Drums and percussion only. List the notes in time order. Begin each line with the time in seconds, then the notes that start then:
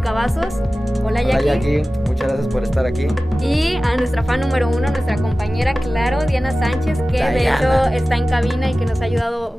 0.06 closed hi-hat
0.28 kick, open hi-hat
0.43 cross-stick
0.50 closed hi-hat
0.65 kick
0.73 open hi-hat
0.87 closed hi-hat
0.95 closed hi-hat
1.18 open hi-hat
1.32 closed hi-hat, low bongo
1.40 cross-stick, closed hi-hat
1.54 low bongo
1.62 open hi-hat
1.76 kick
1.84 closed hi-hat
2.06 kick, open hi-hat
2.21 cross-stick
2.29 closed hi-hat
2.51 open hi-hat
2.65 closed hi-hat
2.73 kick, closed hi-hat
2.95 open hi-hat
3.09 closed hi-hat, low bongo
3.17 cross-stick, closed hi-hat
3.32 low bongo
3.39 open hi-hat
3.54 kick
3.62 closed hi-hat
3.84 kick, open hi-hat
3.98 cross-stick
4.06 closed hi-hat
4.20 kick
4.28 open hi-hat
4.43 closed hi-hat
4.51 closed hi-hat
4.73 open hi-hat
4.87 closed hi-hat, low bongo
4.95 cross-stick, closed hi-hat
5.09 low bongo
5.17 open hi-hat
5.31 kick
5.39 closed hi-hat
5.61 kick, open hi-hat
5.76 cross-stick
5.84 closed hi-hat
6.06 open hi-hat
6.20 closed hi-hat
6.28 kick, closed hi-hat
6.50 open hi-hat
6.65 closed hi-hat, low bongo
6.73 cross-stick, closed hi-hat
6.87 low bongo
6.95 open hi-hat
7.09 kick
7.17 closed hi-hat
7.39 kick, open hi-hat
7.54 cross-stick
7.62 closed hi-hat
7.76 kick
7.84 open hi-hat
7.98 closed hi-hat
8.06 closed hi-hat
8.28 open hi-hat
8.43 closed hi-hat, low bongo
8.50 cross-stick, closed hi-hat
8.65 low bongo
8.73 open hi-hat
8.87 kick, closed hi-hat
8.95 closed hi-hat
9.17 kick, open hi-hat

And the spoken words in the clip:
Cavazos. Hola, Hola Jackie. Jackie, muchas gracias por estar aquí. Y a nuestra fan número uno, nuestra compañera, claro, Diana Sánchez, que de hecho está en cabina y que nos ha ayudado